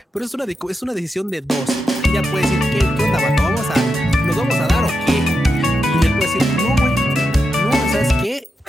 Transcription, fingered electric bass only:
2.05 D2
2.42 D2
2.71 B2
2.99 A1
3.28 D3
3.37 F#2
3.75 B2
4.03 A1
4.41 B2
4.70 E2
5.08 E2
5.36 C#3
5.65 B1
5.94 E3
6.02 G#2
6.39 C#3
6.67 B1
7.06 C#3
7.34 D2
7.72 D2
8.00 B2

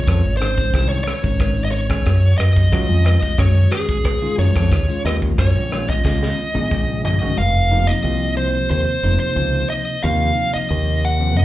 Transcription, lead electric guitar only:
Already playing: C#5
0.37 C5
0.89 C#5
1.04 C#5
1.65 D#5
1.71 C#5
2.38 D#5
3.06 D#5
3.39 C#5
3.71 G#4
4.39 C#5
5.06 D#5
5.39 C#5
5.90 D#5
7.05 D#5
7.38 F5
7.87 D#5
8.37 C5
8.71 C5
9.20 C5
9.70 D#5
10.03 F5
10.54 D#5
11.05 F#5
11.37 D#5

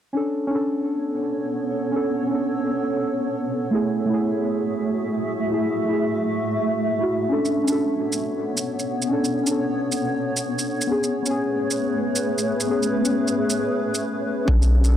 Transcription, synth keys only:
0.13 C#4 D4 A4
0.47 C#4 D4
0.55 A4
1.92 C#4 D4
1.96 A4
2.27 C#4
2.31 D4 A4
3.71 A3 E4 G#4
4.06 A3 E4
4.14 G#4
5.50 A3 E4 G#4
5.85 A3 E4
5.93 G#4
6.98 A3 E4
7.02 F#4
7.29 C#4 D4 A4
7.64 C#4 D4
7.72 A4
9.09 C#4 D4
9.13 A4
9.43 C#4 D4
9.51 A4
10.87 B3 C#4
10.91 G#4
11.22 B3
11.27 C#4 G#4
12.67 B3 C#4 G#4
13.01 B3 C#4
13.09 G#4
14.46 C#4 D4 A4
14.80 C#4
14.84 D4
14.88 A4

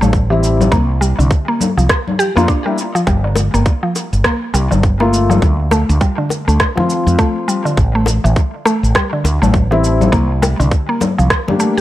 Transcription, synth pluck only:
0.01 A3
0.30 E3
0.72 A#3
1.01 G3
1.19 D3
1.48 A#3
1.78 F3
2.19 G4
2.37 A#3
2.48 D4
2.66 G3
2.95 F3
3.07 G3
3.24 D3
3.54 A#3
3.83 F3
4.24 A#3
4.54 G3
4.71 D3
5.00 A#3
5.30 F3
5.71 A3
6.01 G3
6.18 D3
6.48 A3
6.77 F3
7.19 A3
7.48 G3
7.65 D3
7.95 A3
8.24 E3
8.65 A3
8.95 G3
9.13 D3
9.42 A3
9.71 E3
10.12 A#3
10.42 G3
10.60 D3
10.89 A#3
11.18 F3
11.60 A3

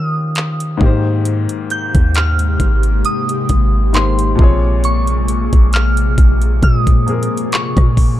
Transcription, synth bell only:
Already playing: D#6
1.71 G6
2.16 F6
3.05 D#6
3.95 C6
4.85 C#6
5.74 F6
6.64 D#6
7.53 C#6

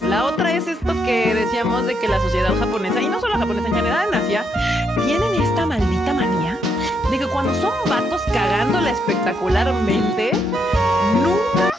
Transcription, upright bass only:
Already playing: D#2
0.82 D#2
2.08 G#1
3.33 D#2
4.56 A#1
5.18 A#2
5.39 G#2
5.60 F2
5.78 D#2
7.04 F2
8.28 A#1
9.50 D#2
10.73 F#2

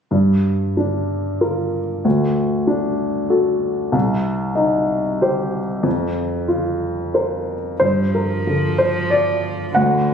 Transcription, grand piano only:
0.11 G2
0.77 D4
1.41 F4 A#4
2.05 D2
2.67 D4
3.30 F#4 A4
3.92 C2
4.55 D#4
5.22 G4 C5
5.83 F2
6.48 F4
7.14 A#4 C5
7.80 G2 C5
8.15 A#4
8.47 D3
8.78 C5
9.10 D5
9.75 D2 F#5

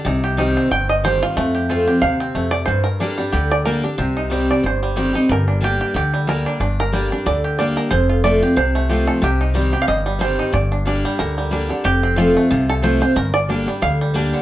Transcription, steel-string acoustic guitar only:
0.05 C3
0.37 D#3 G3 C4 G4
0.71 G2
1.04 D#3 G3 C4 G4
1.37 F2
1.69 F3 A3 C4 F4
1.87 C4 F4
2.02 C3
2.35 F2
2.68 G2
3.00 G3 A#3 D4 G4
3.18 D4 G4
3.33 D3
3.65 G3 A#3 D4 G4
3.84 D4 G4
3.98 C3
4.30 D#3 G3 C4 G4
4.63 G2
4.96 D#3 G3 C4 G4
5.13 C4 G4
5.29 G2
5.61 G3 A#3 D4 G4
5.94 D3
6.27 G3 A#3 D4 G4
6.60 G2
6.93 G3 A#3 D4 G4
7.11 D4 G4
7.26 D3
7.59 G3 A#3 D4 G4
7.91 F2
8.24 F3 A3 C4 F4
8.42 C4 F4
8.56 C3
8.89 F3 A3 C4 F4
9.22 C3
9.54 D#3 G3 C4 G4
9.73 C4 G4
9.88 G2
10.19 D#3 G3 C4 G4
10.53 G2
10.85 G3 A#3 D4 G4
11.20 D3
11.51 G3 A#3 D4 G4
11.69 D4 G4
11.84 F2
12.16 F3 A3 C4 F4
12.35 C4 F4
12.51 C3
12.82 F3 A3 C4 F4
13.01 C4 F4
13.16 G2
13.49 G3 A#3 D4 G4
13.66 D4 G4
13.82 D3
14.14 G3 A#3 D4 G4

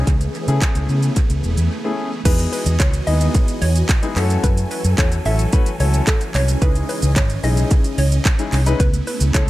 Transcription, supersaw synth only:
Already playing: C#3 E3 G#4
0.07 A3 B3
2.25 E3 B3 F#4 D#5 G#5
4.16 E3 F#3 C#4 A4
6.62 C#3 D#5
8.80 C#3 A3 B3 E4

